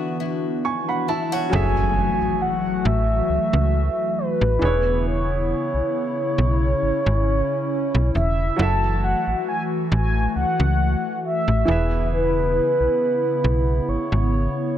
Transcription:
Already playing: D3 E3 B3 D4 E4 F#4 B4 E5
0.20 E4
0.65 G#5 C#6
0.89 F#5 B5
1.08 E4 E5 A5
1.32 F#4 C#5 F#5
1.50 F#1 E3 F#3 A3 C#4 F#4 G#4 G#5, impact
1.54 A4 E5
2.21 A1
2.42 F#5
2.85 A1 E5
3.29 C#2
3.53 C#2
4.18 B4
4.41 A1
4.59 E1 C#3 E3 B3 D4 E4 G#4
4.63 E4 B4 C#5
5.07 C#5
5.74 B1
6.38 B1 C#4
6.83 G#1
7.06 G#1
7.95 B1
8.15 E1 E5
8.56 F#1 E3 F#3 A3 E4 F#4 A5
8.61 A4 E5
9.04 F#5
9.27 A1
9.49 G#5
9.92 A1 G#5
10.36 C#2 F#5
10.60 C#2
11.25 E5
11.48 A1
11.65 E1 C#3 E3 B3 E4 G#4
11.70 B4 E5
12.13 B4
12.80 B1
13.44 B1
13.88 G#1 C#5
14.12 G#1

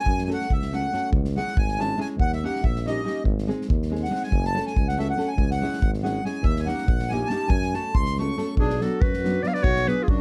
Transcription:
0.00 G#5
0.05 F#2, kick
0.18 snare
0.25 A3 C#4 F#4 G#5
0.30 A4 F#5, snare
0.41 snare
0.50 C#2 E5, kick
0.62 snare
0.72 A3 C#4 F#4 A4 F#5, snare
0.92 A3 C#4 F#4 A4, snare
1.11 C#2, kick
1.24 snare
1.36 G#3 C#4 E4 G#4 F#5, snare
1.48 snare
1.56 G#1 G#5, kick
1.68 snare
1.78 G#3 C#4 E4 G#4 A5, snare
1.97 G#3 C#4 E4 G#4 G#5, snare
2.17 D#2 F#5, kick
2.32 E5, snare
2.43 A#3 C#4 D#4 G4 F#5, snare
2.56 snare
2.62 A#1 E5, kick
2.76 snare
2.86 A#3 C#4 D#4 G4 D#5, snare
3.04 A#3 C#4 D#4 G4, snare
3.24 G#1, kick
3.38 snare
3.47 G#3 C4 D#4 G#4, snare
3.61 snare
3.68 D#2, kick
3.82 snare
3.90 G#3 C4 D#4 G#4
3.95 snare
4.03 F#5, snare
4.10 G#3 C4 D#4 G#4
4.15 snare
4.23 G#5, snare
4.31 F#1, kick
4.45 A5, snare
4.54 A3 C#4 F#4 A4, snare
4.66 G#5, snare
4.75 C#2, kick
4.88 F#5, snare
4.97 A3 C#4 F#4 A4 E5, snare
5.10 F#5
5.17 A3 C#4 F#4 A4, snare
5.28 G#5
5.37 C#2, kick
5.51 F#5, snare
5.61 G#3 C#4 E4 G#4, snare
5.74 snare
5.81 G#1, kick
5.94 snare
6.03 G#3 C#4 E4 G#4 F#5, snare
6.24 G#3 C#4 E4 G#4 G#5, snare
6.42 D#2 E5, kick
6.56 G#5, snare
6.66 A#3 C#4 D#4 G4 F#5, snare
6.78 snare
6.86 A#1, kick
6.99 snare
7.09 A#3 C#4 D#4 G4 G#5, snare
7.27 A#3 C#4 A5, snare
7.31 D#4 G4
7.48 F#2 G#5, kick
7.62 snare
7.74 A3 C#4 F#4 A4 A5, snare
7.94 C#2 C6, kick
8.06 snare
8.17 A3 C#4 F#4 A4 C#6, snare
8.37 A3 C#4 F#4 A4, snare
8.56 B1 D4 G#4, kick
8.70 snare
8.80 F#3 B3 D4 F#4 A4, snare
9.01 F#2 F#4 B4, kick
9.13 snare
9.24 F#3 B3 D4 F#4, snare
9.43 F#3 B3 D4 F#4 B4 D5, snare
9.47 C#5 F5
9.54 B4 D5, snare
9.63 B1 F#4 C#5, kick
9.76 snare
9.85 F#3 B3 D4 F#4 G#4 B4, snare
10.01 F4 G#4
10.08 F#2 D4 F#4, kick

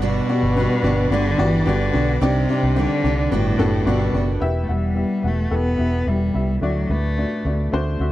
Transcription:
Already playing: G1 G2 D3 B3 D4 F#4 G4 B4 D5 F#5 D6
0.02 B2 G3 B3 D4 F#4
0.28 B3 D4 F#4 G4 D5
0.32 B3
0.43 G1
0.56 G3 B3 D4 F#4 G4 B4
0.60 F#4
0.83 G1 B3 D4 F#4 G4 D5
0.87 B3
1.11 G1 D3 G3 B3 D4 F#4 G4 D5
1.38 G1 E3 B3 D4 F#4 G4 D5
1.42 B3
1.66 G1 D3 G3 B3 D4 F#4 G4 D5
1.93 B1 B3 D4 F#4 G4 D5
2.21 C2 G2 C3 D#3 G3 C4 D4 D#4 G4 C5 D5 D#5
2.49 G3 C4 D4 D#4 G4 D5
2.63 C2
2.75 D3 D#3 G3 C4 D4 D#4 G4 D5
3.03 C2 C4 D4 D#4 G4 D5
3.07 G3
3.31 G1 G2 A2 D3 G3 B3 D4 F#4 G4 B4 D5 F#5 G5 D6
3.58 F#1 B3 D4 F#4 G4 A4
3.62 B3
3.85 G1 B2 G3 B3 D4 F#4 G4 D5
3.90 F#4
4.13 F#1 B3 D4 F#4 G4 D5
4.18 B3
4.40 E1 B2 B3 E4 G4 E5
4.63 A3
4.68 E1 B3 E4 G4 F#5
4.73 G3
4.95 B3 E4 G4 E5
5.23 E1 B3 E4 G4 F#5
5.27 A3
5.50 E1 B3 E4 G4 A4
5.55 B3
5.77 E1 B3 E4 G4 E5
6.06 E1 G3 B3 E4 G4 E5
6.33 C2 B3 E4 G4 E5
6.61 D2 A2 F#3 A3 D4 F#4 D5
6.89 D2 A3 D4 F#4 B4
7.17 A3 D4 F#4 D5
7.45 D2 A3 D4 F#4 D5
7.72 D2 A3 D4 F#4 C5
8.00 D2 A3 D4 F#4 E5

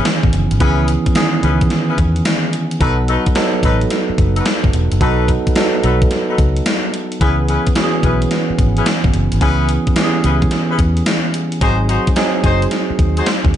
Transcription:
Already playing: D#3 E3 B3 C#4 G#4
0.05 snare, closed hi-hat
0.23 G#1, kick
0.33 F#1, closed hi-hat
0.51 G#1, closed hi-hat
0.60 C#2 E3 B3 C#4 E4 G#4 B4, kick, closed hi-hat
0.88 closed hi-hat
1.06 kick, closed hi-hat
1.15 D#3 B3 C#4 G#4, snare, closed hi-hat
1.22 E3
1.43 C#2 C#4 E4 G#4 B4, closed hi-hat
1.61 kick, closed hi-hat
1.70 snare, closed hi-hat
1.89 C#4 E4 G#4 B4
1.98 E2, kick, closed hi-hat
2.16 closed hi-hat
2.25 snare, closed hi-hat
2.53 closed hi-hat
2.71 closed hi-hat
2.80 B1 F#3 B3 D#4 F#4 A4 B4, kick, closed hi-hat
3.08 D#4 F#4 A4 B4, closed hi-hat
3.26 kick, closed hi-hat
3.35 F#3 B3 D#4 A4, snare, closed hi-hat
3.63 A1 D#4 F#4 A4 B4, kick, closed hi-hat
3.81 closed hi-hat
3.90 snare, closed hi-hat
4.10 muted fingered electric bass stroke
4.18 F#1, kick, closed hi-hat
4.36 D#4 F#4 A4 B4, closed hi-hat
4.46 snare, closed hi-hat
4.64 F#1, kick
4.73 E1, closed hi-hat
4.92 F#1, closed hi-hat
5.01 B1 F#3 B3 D#4 F#4 A4 B4, kick, closed hi-hat
5.28 kick, closed hi-hat
5.47 kick, closed hi-hat
5.56 F#3 B3 D#4 A4, snare, closed hi-hat
5.83 B1 D#4 F#4 A4 B4, closed hi-hat
6.02 kick, closed hi-hat
6.11 snare, closed hi-hat
6.29 D#4 F#4 A4 B4
6.38 C#2, kick, closed hi-hat
6.57 closed hi-hat
6.66 snare, closed hi-hat
6.94 closed hi-hat
7.12 closed hi-hat
7.21 C#2 E3 B3 C#4 E4 G#4 B4, kick, closed hi-hat
7.48 C#4 E4 G#4 B4, closed hi-hat
7.67 kick, closed hi-hat
7.75 E3 B3 C#4 F#4, snare, closed hi-hat
7.83 G#4
8.03 B1 C#4 E4 G#4 B4, kick, closed hi-hat
8.22 closed hi-hat
8.31 snare, closed hi-hat
8.50 muted fingered electric bass stroke
8.59 G#1, kick, closed hi-hat
8.77 C#4 E4 G#4 B4, closed hi-hat
8.86 snare, closed hi-hat
9.04 G#1, kick
9.14 F#1, closed hi-hat
9.32 G#1, closed hi-hat
9.41 C#2 E3 B3 C#4 E4 G#4 B4, kick, closed hi-hat
9.69 closed hi-hat
9.87 kick, closed hi-hat
9.96 E3 B3 C#4 G4, snare, closed hi-hat
10.04 G#4
10.24 C#2 C#4 E4 G#4 B4, closed hi-hat
10.42 kick, closed hi-hat
10.51 snare, closed hi-hat
10.69 C#4 E4 G#4 B4
10.79 E2, kick, closed hi-hat
10.97 closed hi-hat
11.06 snare, closed hi-hat
11.34 closed hi-hat
11.52 closed hi-hat
11.61 G#1 F#3 C4 D#4 F#4 G#4 C5, kick, closed hi-hat
11.89 D#4 F#4 G#4 C5, closed hi-hat
12.07 kick, closed hi-hat
12.16 F#3 C4 D#4 G#4, snare, closed hi-hat
12.44 F#1 D#4 F#4 G#4 C5, kick, closed hi-hat
12.62 closed hi-hat
12.71 snare, closed hi-hat
12.90 muted fingered electric bass stroke
12.99 D#2, kick, closed hi-hat
13.17 D#4 F#4 G#4 C5, closed hi-hat
13.26 snare, closed hi-hat
13.45 D#2, kick
13.54 closed hi-hat

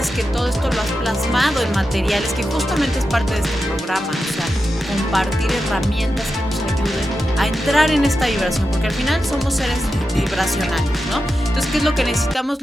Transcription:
Already playing: B1 G3 C4 D4 E4 G4 C5
0.04 snare, closed hi-hat
0.12 kick, closed hi-hat
0.21 A#1, closed hi-hat, open hi-hat, shaker
0.38 kick, closed hi-hat
0.46 snare
0.55 E2, kick, closed hi-hat, shaker
0.71 A#1, snare, closed hi-hat
0.81 snare
0.89 C4 G4 C5, closed hi-hat, shaker
1.06 C2, closed hi-hat
1.15 closed hi-hat
1.23 C4 G4 C5, closed hi-hat, shaker
1.32 shaker
1.40 snare, closed hi-hat
1.49 closed hi-hat
1.57 E2, closed hi-hat, open hi-hat, shaker
1.66 snare
1.74 C2 A#4, kick, closed hi-hat
1.83 snare
1.91 kick, closed hi-hat, shaker
2.08 snare, closed hi-hat
2.25 C4 G4 C5, closed hi-hat, shaker
2.42 closed hi-hat
2.51 closed hi-hat
2.59 C4 G4 C5, closed hi-hat, shaker
2.68 closed hi-hat, shaker
2.76 snare, closed hi-hat
2.85 kick, closed hi-hat
2.93 G#1, closed hi-hat, open hi-hat, shaker
3.11 kick, closed hi-hat
3.19 snare
3.27 E2, kick, snare, closed hi-hat, shaker
3.36 closed hi-hat
3.45 A#1, snare, closed hi-hat
3.53 snare
3.62 C4 G4 C5, closed hi-hat, shaker
3.79 closed hi-hat
3.87 closed hi-hat
3.96 C4 G4 C5, closed hi-hat, shaker
4.04 shaker
4.13 snare, closed hi-hat
4.21 snare, closed hi-hat, shaker
4.30 snare, open hi-hat, shaker
4.38 snare, closed hi-hat
4.47 A1 A3 C4 E4 C5, kick, closed hi-hat, crash
4.56 snare
4.64 closed hi-hat, shaker
4.80 A4, snare, closed hi-hat
4.98 A3 E4 A4, closed hi-hat, shaker
5.07 snare
5.15 closed hi-hat
5.24 closed hi-hat
5.28 A3 E4 A4 E5, kick, closed hi-hat, shaker
5.41 G#1, closed hi-hat, shaker
5.49 snare, closed hi-hat
5.58 closed hi-hat
5.66 G1, closed hi-hat, open hi-hat, shaker
5.83 A1, kick, closed hi-hat
6.00 closed hi-hat, shaker
6.16 snare, closed hi-hat
6.26 snare
6.34 A3 E4 A4, kick, closed hi-hat, shaker
6.51 A1, closed hi-hat
6.60 closed hi-hat
6.68 G1 A3 E4 A4, kick, closed hi-hat, shaker
6.77 closed hi-hat, shaker
6.85 snare, closed hi-hat
6.94 kick, closed hi-hat, shaker
7.03 A1, closed hi-hat, open hi-hat, shaker
7.11 snare
7.20 A1, kick, closed hi-hat
7.28 snare
7.37 closed hi-hat, shaker
7.53 snare, closed hi-hat
7.71 A3 E4 A4, closed hi-hat, shaker
7.79 snare
7.88 closed hi-hat
7.96 closed hi-hat
8.05 A3 E4 A4, kick, closed hi-hat, shaker
8.13 closed hi-hat, shaker
8.22 snare, closed hi-hat
8.30 closed hi-hat
8.39 closed hi-hat, open hi-hat, shaker
8.56 A1, kick, closed hi-hat
8.73 closed hi-hat, shaker
8.90 snare, closed hi-hat
8.99 snare
9.07 E2 A3 E4 A4, kick, closed hi-hat, shaker
9.23 C2, closed hi-hat
9.33 closed hi-hat
9.41 A1, kick, closed hi-hat, shaker
9.50 closed hi-hat, shaker
9.58 snare, closed hi-hat
9.67 A3 E4 A4, kick, closed hi-hat, shaker
9.75 closed hi-hat, open hi-hat, shaker
9.84 snare, closed hi-hat
9.92 A#1 A#3 D4 F4 D5, kick, closed hi-hat
10.01 F5, snare
10.10 A#4, closed hi-hat, shaker
10.26 snare, closed hi-hat
10.44 A#3 F4 A#4, closed hi-hat, shaker
10.52 snare
10.61 closed hi-hat
10.69 closed hi-hat
10.78 A#3 F4 A#4, kick, closed hi-hat, shaker
10.86 closed hi-hat, shaker
10.95 snare, closed hi-hat
11.03 closed hi-hat
11.11 F#1, closed hi-hat, open hi-hat, shaker
11.29 A#1, kick, closed hi-hat
11.46 closed hi-hat, shaker
11.63 snare, closed hi-hat
11.72 snare
11.80 A#3 F4 A#4, kick, closed hi-hat, shaker
11.97 A#1, closed hi-hat
12.05 closed hi-hat
12.14 F1 A#3 F4 A#4, kick, closed hi-hat, shaker
12.23 closed hi-hat, shaker

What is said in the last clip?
es que todo esto lo has plasmado en materiales que justamente es parte de este programa, o sea, compartir herramientas que nos ayuden a entrar en esta vibración, porque al final somos seres vibracionales, ¿no? Entonces, ¿qué es lo que necesitamos?